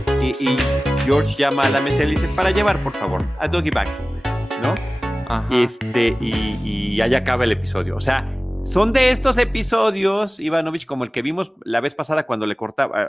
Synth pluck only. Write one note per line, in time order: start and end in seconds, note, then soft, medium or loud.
0.07 0.28 C#4 medium
0.07 0.28 F4 medium
0.07 0.28 G#4 medium
0.07 0.28 B4 medium
0.46 0.67 C#4 medium
0.46 0.67 F4 medium
0.46 0.67 G#4 medium
0.46 0.67 B4 medium
0.86 1.34 C#4 medium
0.86 1.34 F4 medium
0.86 1.34 G#4 medium
0.86 1.34 B4 medium
1.77 1.98 C#4 medium
1.77 1.98 F4 medium
1.77 1.98 G#4 medium
1.77 1.98 B4 medium
2.16 2.30 C#4 medium
2.16 2.30 E4 medium
2.16 2.30 B4 loud
2.42 2.49 C#4 medium
2.42 2.49 E4 medium
2.42 2.49 B4 loud
2.55 2.76 C#4 medium
2.55 2.76 E4 medium
2.55 2.76 B4 loud
2.94 3.43 C#4 medium
2.94 3.43 E4 medium
2.94 3.43 B4 loud
3.85 4.06 C#4 medium
3.85 4.06 E4 medium
3.85 4.06 B4 loud
4.25 4.38 C#4 medium
4.25 4.39 F#4 medium
4.25 4.39 A4 medium
4.50 4.57 C#4 medium
4.50 4.58 F#4 medium
4.50 4.58 A4 loud
4.63 4.84 C#4 medium
4.63 4.85 F#4 medium
4.63 4.85 G#4 loud
5.03 5.51 C#4 medium
5.03 5.51 F#4 medium
5.03 5.51 A4 medium
5.94 6.15 C#4 medium
5.94 6.15 F#4 medium
5.94 6.15 A4 loud
6.32 9.66 E4 medium
6.32 9.68 F#4 medium
6.36 9.70 A4 medium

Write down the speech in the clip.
y, George llama a la mesa y le dice, para llevar, por favor, a Doggy Bag, ¿no? Este, y, y allá acaba el episodio. O sea, son de estos episodios, Ivanovich, como el que vimos la vez pasada cuando le cortaba,